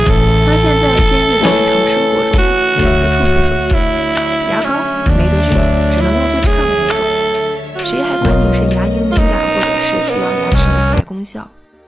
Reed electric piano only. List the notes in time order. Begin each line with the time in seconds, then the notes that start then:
Already playing: A3 E4 B4 E5 G#5
1.41 A3 E4 B4 G#5
1.46 C#5
2.75 D3 A3
2.81 F#4 C#5
2.85 E5
5.48 D3 A3
5.53 F#3 C#5
5.58 E5
8.21 B2 B3
8.26 A#4 C#5
8.31 D#5
10.94 B2 B3